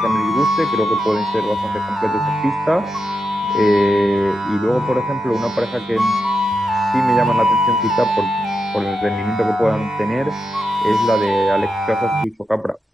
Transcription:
0, 0, Header, 1, 3, 480
1, 0, Start_track
1, 0, Tempo, 500000
1, 11751, End_track
2, 0, Start_track
2, 0, Title_t, "Bansuri"
2, 0, Program_c, 0, 73
2, 19, Note_on_c, 0, 86, 82
2, 57, Note_on_c, 0, 85, 89
2, 66, Note_off_c, 0, 86, 0
2, 948, Note_on_c, 0, 83, 78
2, 963, Note_off_c, 0, 85, 0
2, 1044, Note_on_c, 0, 85, 65
2, 1059, Note_off_c, 0, 83, 0
2, 1094, Note_on_c, 0, 82, 88
2, 1108, Note_off_c, 0, 85, 0
2, 1209, Note_off_c, 0, 82, 0
2, 1209, Note_on_c, 0, 83, 88
2, 1887, Note_on_c, 0, 81, 80
2, 1902, Note_off_c, 0, 83, 0
2, 2568, Note_off_c, 0, 81, 0
2, 2826, Note_on_c, 0, 85, 64
2, 2861, Note_on_c, 0, 83, 70
2, 2870, Note_off_c, 0, 85, 0
2, 4816, Note_off_c, 0, 83, 0
2, 5730, Note_on_c, 0, 85, 90
2, 5969, Note_off_c, 0, 85, 0
2, 5985, Note_on_c, 0, 83, 93
2, 6416, Note_on_c, 0, 81, 88
2, 6430, Note_off_c, 0, 83, 0
2, 6985, Note_on_c, 0, 83, 98
2, 6999, Note_off_c, 0, 81, 0
2, 7539, Note_off_c, 0, 83, 0
2, 7539, Note_on_c, 0, 83, 85
2, 7584, Note_on_c, 0, 81, 92
2, 7594, Note_off_c, 0, 83, 0
2, 8104, Note_on_c, 0, 79, 80
2, 8118, Note_off_c, 0, 81, 0
2, 8467, Note_off_c, 0, 79, 0
2, 8467, Note_on_c, 0, 79, 79
2, 8582, Note_off_c, 0, 79, 0
2, 8582, Note_on_c, 0, 78, 79
2, 9528, Note_off_c, 0, 78, 0
2, 10115, Note_on_c, 0, 85, 71
2, 10194, Note_on_c, 0, 83, 105
2, 10209, Note_off_c, 0, 85, 0
2, 10785, Note_off_c, 0, 83, 0
2, 10785, Note_on_c, 0, 83, 81
2, 10823, Note_on_c, 0, 81, 88
2, 10832, Note_off_c, 0, 83, 0
2, 11084, Note_on_c, 0, 79, 88
2, 11098, Note_off_c, 0, 81, 0
2, 11751, Note_off_c, 0, 79, 0
2, 11751, End_track
3, 0, Start_track
3, 0, Title_t, "Tanpura"
3, 0, Program_c, 1, 104
3, 0, Note_on_c, 1, 43, 54
3, 0, Note_on_c, 1, 50, 61
3, 0, Note_on_c, 1, 55, 57
3, 292, Note_off_c, 1, 55, 0
3, 292, Note_on_c, 1, 55, 54
3, 889, Note_off_c, 1, 55, 0
3, 889, Note_on_c, 1, 55, 53
3, 1484, Note_off_c, 1, 43, 0
3, 1488, Note_on_c, 1, 43, 55
3, 2087, Note_off_c, 1, 50, 0
3, 2091, Note_on_c, 1, 50, 54
3, 2686, Note_off_c, 1, 55, 0
3, 2686, Note_on_c, 1, 55, 55
3, 3291, Note_off_c, 1, 55, 0
3, 3291, Note_on_c, 1, 55, 56
3, 3883, Note_off_c, 1, 43, 0
3, 3887, Note_on_c, 1, 43, 56
3, 4479, Note_off_c, 1, 50, 0
3, 4483, Note_on_c, 1, 50, 57
3, 5064, Note_off_c, 1, 55, 0
3, 5064, Note_on_c, 1, 55, 60
3, 5669, Note_off_c, 1, 55, 0
3, 5669, Note_on_c, 1, 55, 54
3, 6244, Note_off_c, 1, 43, 0
3, 6247, Note_on_c, 1, 43, 62
3, 6857, Note_off_c, 1, 50, 0
3, 6861, Note_on_c, 1, 50, 56
3, 7433, Note_off_c, 1, 55, 0
3, 7433, Note_on_c, 1, 55, 60
3, 8042, Note_off_c, 1, 55, 0
3, 8042, Note_on_c, 1, 55, 59
3, 8634, Note_off_c, 1, 43, 0
3, 8638, Note_on_c, 1, 43, 57
3, 9221, Note_off_c, 1, 50, 0
3, 9225, Note_on_c, 1, 50, 60
3, 9837, Note_off_c, 1, 55, 0
3, 9837, Note_on_c, 1, 55, 58
3, 10426, Note_off_c, 1, 55, 0
3, 10426, Note_on_c, 1, 55, 56
3, 11030, Note_off_c, 1, 43, 0
3, 11034, Note_on_c, 1, 43, 60
3, 11619, Note_off_c, 1, 50, 0
3, 11623, Note_on_c, 1, 50, 59
3, 11751, Note_off_c, 1, 43, 0
3, 11751, Note_off_c, 1, 50, 0
3, 11751, Note_off_c, 1, 55, 0
3, 11751, End_track
0, 0, End_of_file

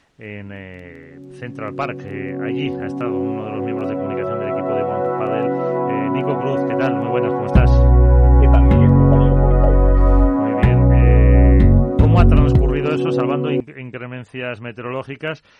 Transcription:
0, 0, Header, 1, 4, 480
1, 0, Start_track
1, 0, Tempo, 500000
1, 13058, End_track
2, 0, Start_track
2, 0, Title_t, "Ambient pad"
2, 0, Program_c, 0, 92
2, 230, Note_on_c, 0, 61, 61
2, 688, Note_on_c, 0, 66, 77
2, 946, Note_on_c, 0, 71, 76
2, 2595, Note_on_c, 0, 76, 77
2, 6139, Note_off_c, 0, 76, 0
2, 7711, Note_on_c, 0, 75, 72
2, 12052, Note_off_c, 0, 75, 0
2, 13058, Note_off_c, 0, 61, 0
2, 13058, Note_off_c, 0, 66, 0
2, 13058, Note_off_c, 0, 71, 0
2, 13058, End_track
3, 0, Start_track
3, 0, Title_t, "Upright bass"
3, 0, Program_c, 1, 32
3, 7250, Note_on_c, 1, 35, 89
3, 8325, Note_off_c, 1, 35, 0
3, 8361, Note_on_c, 1, 30, 87
3, 9804, Note_off_c, 1, 30, 0
3, 10204, Note_on_c, 1, 35, 93
3, 11100, Note_off_c, 1, 35, 0
3, 11136, Note_on_c, 1, 30, 88
3, 11292, Note_off_c, 1, 30, 0
3, 11509, Note_on_c, 1, 33, 84
3, 11663, Note_off_c, 1, 33, 0
3, 11683, Note_on_c, 1, 30, 82
3, 11853, Note_off_c, 1, 30, 0
3, 11873, Note_on_c, 1, 35, 79
3, 12030, Note_off_c, 1, 35, 0
3, 13058, End_track
4, 0, Start_track
4, 0, Title_t, "Drums"
4, 12050, Note_on_c, 9, 36, 97
4, 12146, Note_off_c, 9, 36, 0
4, 13058, End_track
0, 0, End_of_file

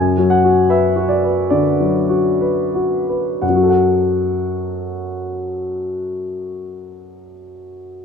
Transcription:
0, 0, Header, 1, 2, 480
1, 0, Start_track
1, 0, Key_signature, 3, "minor"
1, 0, Tempo, 797872
1, 909, Tempo, 907716
1, 1389, Tempo, 1000000
1, 1869, Time_signature, 4, 2, 24, 8
1, 1869, Tempo, 952381
1, 4200, End_track
2, 0, Start_track
2, 0, Title_t, "Grand piano"
2, 0, Program_c, 0, 0
2, 0, Note_on_c, 0, 42, 37
2, 0, Note_on_c, 0, 80, 44
2, 84, Control_c, 0, 64, 127
2, 107, Note_on_c, 0, 54, 29
2, 167, Note_off_c, 0, 80, 0
2, 181, Note_on_c, 0, 78, 44
2, 265, Note_on_c, 0, 66, 27
2, 357, Note_off_c, 0, 54, 0
2, 401, Note_off_c, 0, 78, 0
2, 414, Note_on_c, 0, 71, 30
2, 421, Note_on_c, 0, 76, 40
2, 516, Note_off_c, 0, 66, 0
2, 577, Note_on_c, 0, 66, 28
2, 644, Note_off_c, 0, 76, 0
2, 653, Note_on_c, 0, 74, 36
2, 674, Note_off_c, 0, 71, 0
2, 742, Note_on_c, 0, 71, 25
2, 841, Note_off_c, 0, 66, 0
2, 887, Note_off_c, 0, 42, 0
2, 888, Note_off_c, 0, 74, 0
2, 903, Note_on_c, 0, 74, 36
2, 908, Note_on_c, 0, 50, 25
2, 1000, Note_off_c, 0, 71, 0
2, 1064, Note_on_c, 0, 54, 25
2, 1157, Note_off_c, 0, 50, 0
2, 1215, Note_on_c, 0, 66, 24
2, 1322, Note_off_c, 0, 54, 0
2, 1365, Note_off_c, 0, 74, 0
2, 1383, Note_on_c, 0, 71, 24
2, 1480, Note_off_c, 0, 66, 0
2, 1547, Note_on_c, 0, 66, 25
2, 1645, Note_off_c, 0, 71, 0
2, 1710, Note_on_c, 0, 71, 22
2, 1808, Note_off_c, 0, 66, 0
2, 1868, Note_off_c, 0, 71, 0
2, 1868, Note_on_c, 0, 78, 29
2, 1869, Note_on_c, 0, 42, 21
2, 1882, Control_c, 0, 64, 0
2, 1904, Note_on_c, 0, 54, 22
2, 1939, Note_on_c, 0, 66, 23
2, 1973, Note_on_c, 0, 69, 20
2, 2000, Note_off_c, 0, 78, 0
2, 2007, Control_c, 0, 64, 127
2, 2008, Note_on_c, 0, 78, 23
2, 3737, Note_off_c, 0, 42, 0
2, 3772, Note_off_c, 0, 54, 0
2, 3807, Note_off_c, 0, 66, 0
2, 3841, Note_off_c, 0, 69, 0
2, 3876, Note_off_c, 0, 78, 0
2, 4200, End_track
0, 0, End_of_file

